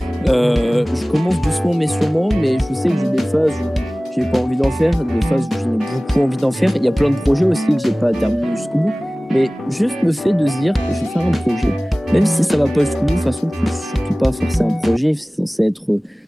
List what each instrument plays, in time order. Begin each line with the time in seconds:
Already playing: bass clarinet E2, clean electric guitar F#3, tine electric piano C#4 E4 F#4 A4, soft synth lead F#5
0.00 clean electric guitar C#4 E4
0.13 clean electric guitar F#3 C#4 E4, closed hi-hat
0.27 tine electric piano C#4 E4 F#4 A4, muted clean electric guitar stroke, kick, closed hi-hat
0.42 bass clarinet D3, muted clean electric guitar stroke
0.55 clean electric guitar F#3 C#4 E4, kick, closed hi-hat
0.71 bass clarinet D3, muted clean electric guitar stroke, closed hi-hat
0.85 bass clarinet E2, tine electric piano C#4 E4 F#4 A4, muted clean electric guitar stroke, snare
1.00 bass clarinet D2, muted clean electric guitar stroke, snare
1.14 clean electric guitar F#3 C#4 E4, soft synth lead A5, snare
1.29 bass clarinet E2, muted clean electric guitar stroke, snare
1.43 bass clarinet G2, clean electric guitar A3 B3 F#4, tine electric piano B3 D4 F#4 A4, soft synth lead G5, kick, closed hi-hat
1.58 muted clean electric guitar stroke, closed hi-hat
1.72 soft synth lead F#5, muted clean electric guitar stroke, closed hi-hat
1.87 bass clarinet G2, clean electric guitar A3 B3 G4, closed hi-hat
2.01 tine electric piano B3 D4 F#4 A4, snare, clap, closed hi-hat
2.17 muted clean electric guitar stroke
2.30 bass clarinet A2, clean electric guitar A3 B3 F#4, soft synth lead E5, kick, closed hi-hat
2.46 clean electric guitar A3 B3 F#4, closed hi-hat
2.59 tine electric piano B3 D4 F#4 A4, soft synth lead F#5, muted clean electric guitar stroke, kick, closed hi-hat
2.75 bass clarinet G2, muted clean electric guitar stroke, closed hi-hat
2.89 bass clarinet G3, clean electric guitar A3 B3 F#4, soft synth lead D5, closed hi-hat
3.04 muted clean electric guitar stroke, closed hi-hat
3.18 bass clarinet G2, tine electric piano B3 D4 F#4 A4, muted clean electric guitar stroke, snare, clap, closed hi-hat
3.34 muted clean electric guitar stroke
3.47 bass clarinet E2, clean electric guitar G3 D4 F#4, tine electric piano B3 D4 F#4 G4, open hi-hat
3.63 muted clean electric guitar stroke, closed hi-hat
3.76 clean electric guitar G3 D4 F#4, soft synth lead E5, kick, closed hi-hat
3.92 muted clean electric guitar stroke
4.05 muted clean electric guitar stroke, closed hi-hat
4.21 bass clarinet E2, clean electric guitar G3 D4 G4, closed hi-hat
4.34 tine electric piano B3 D4 F#4 G4, soft synth lead F#5, snare, clap, closed hi-hat
4.50 muted clean electric guitar stroke
4.64 bass clarinet E2, clean electric guitar G3 D4 F#4, soft synth lead A5, kick, closed hi-hat
4.79 clean electric guitar G3 D4 F#4, closed hi-hat
4.92 tine electric piano B3 D4 E4 G4, soft synth lead G5, kick, closed hi-hat
5.08 bass clarinet E2, clean electric guitar G3 D4 F#4, closed hi-hat
5.22 bass clarinet E3, clean electric guitar G3 D4 F#4, kick, closed hi-hat
5.38 muted clean electric guitar stroke, closed hi-hat
5.51 bass clarinet G2, tine electric piano B3 D4 F#4 G4, muted clean electric guitar stroke, snare, clap, closed hi-hat
5.67 muted clean electric guitar stroke
5.80 tine electric piano B3 D4 E4 G4, clean electric guitar B3 D4 G4, open hi-hat
5.96 muted clean electric guitar stroke, closed hi-hat
6.09 clean electric guitar B3 D4 G4, kick, closed hi-hat
6.25 muted clean electric guitar stroke
6.38 muted clean electric guitar stroke, closed hi-hat
6.54 bass clarinet A2, clean electric guitar B3 D4 A4, closed hi-hat
6.67 tine electric piano B3 D4 E4 G4, soft synth lead C#5, snare, clap, closed hi-hat
6.83 muted clean electric guitar stroke, closed hi-hat
6.97 bass clarinet A2, clean electric guitar B3 D4 G4, kick, closed hi-hat
7.12 clean electric guitar B3 D4 G4, soft synth lead D5, closed hi-hat
7.25 tine electric piano B3 D4 E4 G4, soft synth lead E5, kick, closed hi-hat
7.41 bass clarinet A2, muted clean electric guitar stroke, closed hi-hat
7.55 bass clarinet A3, clean electric guitar B3 D4 G4, closed hi-hat
7.70 soft synth lead C#5, muted clean electric guitar stroke, closed hi-hat
7.84 bass clarinet A2, tine electric piano B3 D4 E4 A4, soft synth lead D5, muted clean electric guitar stroke, snare, clap, closed hi-hat
8.00 muted clean electric guitar stroke
8.13 bass clarinet C#2, clean electric guitar B3 D4 G4, open hi-hat
8.29 muted clean electric guitar stroke, closed hi-hat
8.42 tine electric piano D3 A3 C#4 E4 F#4, clean electric guitar F#3 C#4 E4, soft synth lead E5
8.58 muted clean electric guitar stroke
8.72 muted clean electric guitar stroke
8.87 clean electric guitar F#3 C#4 F#4
9.00 tine electric piano D3 A3 C#4 E4 F#4, soft synth lead F#5, muted clean electric guitar stroke
9.16 muted clean electric guitar stroke
9.30 clean electric guitar F#3 C#4 E4
9.45 clean electric guitar F#3 C#4 E4
9.58 tine electric piano A2 B3 C#4 E4 G4, muted clean electric guitar stroke
9.65 tine electric piano D4
9.75 muted clean electric guitar stroke
9.88 clean electric guitar B3 D4 G4, soft synth lead C#5
10.04 muted clean electric guitar stroke
10.17 tine electric piano A2 B3 D4 E4 G4, soft synth lead D5, muted clean electric guitar stroke
10.33 muted clean electric guitar stroke
10.46 clean electric guitar B3 D4 G4, soft synth lead F#5
10.62 muted clean electric guitar stroke
10.75 bass clarinet E2, clean electric guitar B3 D4 G4, tine electric piano B3 D4 F#4 G4, soft synth lead E5, kick, crash
10.91 muted clean electric guitar stroke, closed hi-hat
11.04 soft synth lead G5, muted clean electric guitar stroke, closed hi-hat
11.20 bass clarinet E2, clean electric guitar B3 D4 G4, closed hi-hat
11.34 soft synth lead F#5, snare, clap
11.49 clean electric guitar B3 D4 G4, closed hi-hat
11.62 bass clarinet G2, clean electric guitar B3 D4 G4, soft synth lead E5, kick, closed hi-hat
11.78 muted clean electric guitar stroke, closed hi-hat
11.91 tine electric piano B3 D4 F#4 A4, soft synth lead D5, muted clean electric guitar stroke, kick, closed hi-hat
12.07 bass clarinet E2, clean electric guitar B3 D4 G4, closed hi-hat
12.21 bass clarinet E3, clean electric guitar B3 D4 G4, tine electric piano B3 D4 F#4 G4, soft synth lead C#5, closed hi-hat
12.36 muted clean electric guitar stroke, closed hi-hat
12.50 bass clarinet E2, tine electric piano B3 D4 F#4 G4, soft synth lead B4, muted clean electric guitar stroke, snare, clap
12.65 clean electric guitar B3 D4 A4, soft synth lead D5, closed hi-hat
12.79 bass clarinet D#2, clean electric guitar B3 D4 G4, tine electric piano B3 D4 F#4 G4, soft synth lead C#5, closed hi-hat
12.95 tine electric piano B3 D4 F#4 G4, soft synth lead D5, muted clean electric guitar stroke, closed hi-hat
13.08 bass clarinet E2, clean electric guitar B3 D4 G4, kick, closed hi-hat
13.23 muted clean electric guitar stroke, closed hi-hat
13.37 muted clean electric guitar stroke, closed hi-hat
13.53 bass clarinet E2, clean electric guitar B3 D4 G4, closed hi-hat
13.66 tine electric piano B3 D4 F#4 G4, snare, clap
13.82 clean electric guitar B3 D4 G4, closed hi-hat
13.96 bass clarinet G2, clean electric guitar B3 D4 G4, kick, closed hi-hat
14.11 muted clean electric guitar stroke, closed hi-hat
14.25 muted clean electric guitar stroke, kick, closed hi-hat
14.40 bass clarinet E2, clean electric guitar B3 D4 G4, closed hi-hat
14.54 bass clarinet E3, soft synth lead F#5, kick, closed hi-hat
14.70 muted clean electric guitar stroke, closed hi-hat
14.83 bass clarinet E2, tine electric piano B3 D4 F#4 G4, muted clean electric guitar stroke, snare, clap